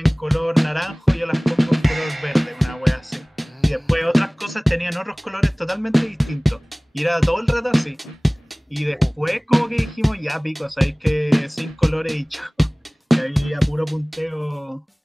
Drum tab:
CC |--------------|x-------------|--------------|--------------|
HH |x-x-x-x-------|--x-x-x-x-x-x-|x-x-x-x-x-x-x-|x-x-x-x-x-x-x-|
SD |----o---o-oooo|----o-o-o-o-o-|----o---------|----o-o-------|
BD |o-o-----o-----|o-----o-o-----|o-o-----o-----|o-----o-o-----|

CC |--------------|--------------|--------------|--------------|
HH |x-x-x-x-x-x-x-|x-x-x-x-x-x-x-|x-x-x-x-x-x-x-|x-x-x-x-x-x-x-|
SD |----o---------|----o-o-------|----o-o---o---|----o---------|
BD |o-o-----o-----|o-----o-o-----|o-o-----o-----|o-----o-o-----|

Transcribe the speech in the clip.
en color naranjo y yo las pongo en color verde, una wea así. Y después Mm. otras cosas tenían otros colores totalmente distintos. Y era todo el rato así. Y después como que dijimos, ya pico, sabéis que sin colores y chao. Y ahí a puro punteo